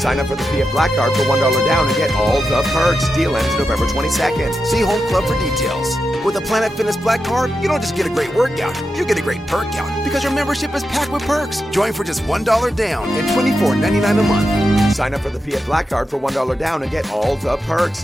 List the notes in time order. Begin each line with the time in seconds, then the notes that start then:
Already playing: F1 F2 G#4 G#5
0.43 G#1 G#2 C5 C6
2.35 C2 C3 D#5 D#6
3.28 C#2 C#3 C#5 C#6
3.75 C5 C6
4.23 A#1 A#2 A#4 A#5
5.23 C2 C3 C5 C6
5.72 A#4 A#5
6.22 F1 F2 G#4 G#5
7.21 G4 G5
7.74 F4 F5
8.27 F1 F2 A#4 A#5
8.85 G#4 G#5
9.47 D#2 G#4 G#5
10.69 G4 G5
13.03 G#1 G#2 C4 D#4 F4 F5
13.31 C4 D#4
13.56 C4 D#4 D#5
13.83 C4 D#4
14.06 C4 D#4 F4 F5
14.33 C4 D#4
14.56 C4 D#4 G4 G5
14.81 C4 D#4